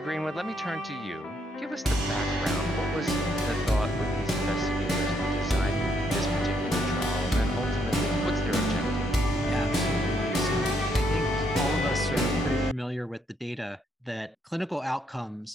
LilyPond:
<<
  \new Staff \with { instrumentName = "String section" } { \time 3/4 \key g \major \tempo 4 = 99 << { <g, c a>2. | <g' b''>2.~ | <g' b''>2.~ | <g' b''>2.~ |
<g' b''>2. | <a' d'''>2.~ | <a' d'''>2. | } \\ { e2. | d''2.~ | d''2. | e''2.~ |
e''2. | fis''2.~ | fis''2. | } >> }
  \new Staff \with { instrumentName = "Cello" } { \time 3/4 \key g \major g'2 b8 c'8 | d'4 e'4 d'8. fis'16 | e'4 d'4 d'8 d'8 | e'4 d'4 b4 |
b4 d'4 a8 b8 | d'4 e'4 fis'8 g'8 | a'4 b'4 b8 c'8 | }
  \new Staff \with { instrumentName = "Clean electric guitar" } { \time 3/4 \key g \major <g c' e'>4 g4 e'8 c'8 | g8 b8 g8 b8 d'8 b8 | g8 b8 g8 b8 d'8 b8 | g8 b8 g8 b8 d'8 b8 |
g8 b8 g8 b8 d'8 b8 | g8 a8 g8 a8 d'8 a8 | g8 a8 g8 a8 d'8 a8 | }
  \new Staff \with { instrumentName = "Fingered electric bass" } { \clef bass \time 3/4 \key g \major r2. | g,,8 g,,8 g,,4 g,,8 g,,8 | g,,8 g,,8 g,,8 g,,8 g,,8 g,,8 | g,,8 g,,8 g,,4 g,,8 g,,8 |
g,,8 g,,8 g,,8 g,,8 g,,8 g,,8 | g,,8 g,,8 g,,4 g,,8 g,,8 | g,,8 g,,8 g,,8 g,,8 g,,8 g,,8 | }
  \new DrumStaff \with { instrumentName = "Drums" } \drummode { \time 3/4 r4 r4 r4 | <cymc bd>4 <cymr sn>4 <cymr sn>8 cymr8 | <bd cymr>4 <cymr sn>4 <cymr sn>4 | <bd cymr>4 <cymr sn>4 <cymr sn>8 cymr8 |
<bd cymr>4 <cymr sn>4 <cymr sn>4 | <bd cymr>4 <cymr sn>4 <cymr sn>8 cymr8 | <bd cymr>4 <cymr sn>4 <cymr sn>4 | }
>>